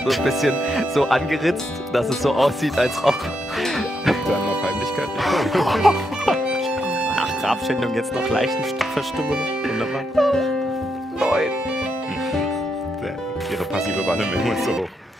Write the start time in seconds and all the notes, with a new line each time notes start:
Already playing: E2 D4 G4
0.01 B3 E5
0.17 E2 B3 D4 G4
0.68 E2
1.01 G4
1.18 E2 D4
1.51 A3
1.59 B3
1.68 E2 G4
2.02 A3
2.12 B3
2.20 E2 B3 D4 G4
2.71 E2 E5
3.05 G4 D5
3.22 E2 D4 E5
3.56 A3
3.65 B3
3.74 E2 G4 G5
4.07 B3 B4
4.24 E2 B3 D4 G4
4.74 E2
5.08 G4
5.25 E2 D4
5.58 B3
5.76 F#2 G4
5.94 B4
6.08 G2 D5
6.26 A2 C4 G4 C5 E5
6.45 G5
6.62 A5
6.77 A2 A5
7.11 C5
7.28 A2 G4
7.62 C4
7.78 A2 C5
8.12 C4 G4
8.29 A2 C4
8.46 A4
8.63 G4
8.79 A2 E4
9.14 C4 A4
9.30 A2 G4 D5
9.47 G4
9.66 C4
9.82 A2 C4
10.15 C4
10.32 A2 C4 G4 C5
10.82 A2
11.16 A4 C5
11.31 A2 C4 G4
11.51 A4
11.65 C4 D5
11.82 A2 C5
11.86 E5
12.03 A4
12.16 C4
12.33 E2 D4 G4
12.84 E2
13.18 B4
13.36 E2 G4
13.70 D4 E5
13.85 A2
14.18 B2
14.23 D5
14.35 C3 C4 E4 G4
14.39 C5
14.55 C5